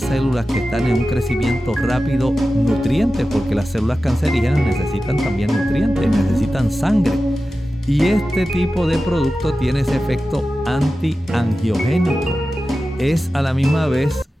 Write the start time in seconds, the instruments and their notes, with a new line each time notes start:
0.02 tonewheel organ A#1, hollow-body jazz guitar G#3 C#4 F4, ride
0.32 ride
0.49 snare, hi-hat pedal, ride
0.54 tonewheel organ F4
0.79 hollow-body jazz guitar G#3 C#4 F4, ride
0.84 tonewheel organ F#4
0.95 tonewheel organ F1, ride
1.00 tonewheel organ G#4
1.26 tonewheel organ F#4, ride
1.42 snare, hi-hat pedal, ride
1.47 tonewheel organ F4
1.73 tonewheel organ B1 C#4, ride
1.90 tonewheel organ A#1, ride
2.20 ride
2.37 snare, hi-hat pedal, ride
2.67 hollow-body jazz guitar G#3 C#4 F4, ride
2.84 tonewheel organ F1, ride
3.14 snare, ride
3.31 snare, hi-hat pedal, ride
3.61 ride
3.78 tonewheel organ D#2, ride
4.08 snare, ride
4.25 tonewheel organ F4, snare, hi-hat pedal, ride
4.55 hollow-body jazz guitar D#3 A#3 C#4 F#4, tonewheel organ F#4, ride
4.72 tonewheel organ A#1 G#4, ride
5.02 tonewheel organ F#4, ride
5.18 snare, hi-hat pedal, ride
5.23 tonewheel organ F4
5.49 tonewheel organ A#2, snare, ride
5.53 tonewheel organ C#4
5.65 tonewheel organ F#1
5.96 hollow-body jazz guitar D#3 A#3 C#4 F#4, ride
6.13 snare, hi-hat pedal, ride
6.43 ride
6.58 tonewheel organ A#1, ride
6.89 ride
7.06 snare, hi-hat pedal, ride
7.36 ride
7.52 tonewheel organ A#1, ride
7.83 ride
7.99 hollow-body jazz guitar F3 G#3 C#4, tonewheel organ F4, snare, hi-hat pedal, ride
8.30 tonewheel organ F#4, ride
8.46 tonewheel organ F1 G#4, ride
8.77 tonewheel organ A#4, ride
8.93 tonewheel organ A#4, snare, hi-hat pedal, ride
9.24 ride
9.40 tonewheel organ A#1 G#4, ride
9.71 ride
9.87 hollow-body jazz guitar F3 G#3 C#4, snare, hi-hat pedal, ride
10.18 ride
10.35 tonewheel organ C#2, ride
10.65 ride
10.81 tonewheel organ F2, snare, hi-hat pedal, ride
11.11 ride
11.28 tonewheel organ F#2, hollow-body jazz guitar E3 A#3 C#4, ride
11.58 ride
11.74 tonewheel organ F2, snare, hi-hat pedal, ride
11.79 tonewheel organ F#4
12.05 hollow-body jazz guitar E3 A#3 C#4, ride
12.10 tonewheel organ G#4
12.22 tonewheel organ C#2, ride
12.27 tonewheel organ A#4
12.52 ride
12.57 tonewheel organ G#4
12.69 snare, hi-hat pedal, ride
12.73 tonewheel organ F#4
13.00 ride
13.16 tonewheel organ F2, ride
13.47 ride
13.63 tonewheel organ A4, snare, hi-hat pedal, ride
13.94 tonewheel organ F2 A#4, ride
14.10 tonewheel organ C2 C5, ride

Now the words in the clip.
células que están en un crecimiento rápido nutrientes, porque las células cancerígenas necesitan también nutrientes, necesitan sangre. Y este tipo de producto tiene ese efecto antiangiogénico. Es a la misma vez